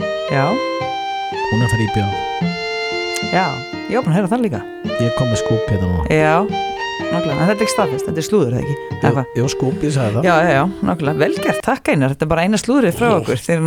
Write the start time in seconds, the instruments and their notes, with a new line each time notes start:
Already playing: steel-string acoustic guitar G4 A#4
0.00 steel-string acoustic guitar G3, fiddle D#5
0.27 fiddle C5
0.50 steel-string acoustic guitar E4
0.80 steel-string acoustic guitar C3, fiddle G5
1.32 steel-string acoustic guitar G4, fiddle A#5
1.60 steel-string acoustic guitar G3
1.88 fiddle G5
2.12 steel-string acoustic guitar A#4
2.41 steel-string acoustic guitar F3 A4, fiddle F5
2.92 steel-string acoustic guitar F4
3.22 steel-string acoustic guitar A3
3.73 steel-string acoustic guitar D#4
4.02 steel-string acoustic guitar C3
4.54 steel-string acoustic guitar F4
4.84 steel-string acoustic guitar A3, fiddle D#5
5.34 steel-string acoustic guitar A4
5.67 steel-string acoustic guitar C3 A#4
6.20 steel-string acoustic guitar G4
6.49 steel-string acoustic guitar G3, fiddle G5
6.78 fiddle A#5
6.99 steel-string acoustic guitar E4, fiddle D#5
7.29 steel-string acoustic guitar C3, fiddle C5
7.57 fiddle C5
7.79 steel-string acoustic guitar G4
8.08 steel-string acoustic guitar G3
8.62 steel-string acoustic guitar A#4
8.90 steel-string acoustic guitar C3 A#4
9.44 steel-string acoustic guitar G4
9.72 steel-string acoustic guitar G3
10.26 steel-string acoustic guitar E4
10.55 steel-string acoustic guitar C3
11.05 steel-string acoustic guitar G4
11.35 steel-string acoustic guitar G3, fiddle D#5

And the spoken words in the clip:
Já, hún er að fara í bjóð já, ég búin að heyra það líka. Ég kom með skúp hérna núna. Já, nákvæmlega, en þetta er ekki staðfest, þetta er slúður eða ekki? Jú, skúp, ég sagði það. Já, já, nákvæmlega, velgert, takk einar, þetta er bara eina slúðrið frá okkur, þeir eru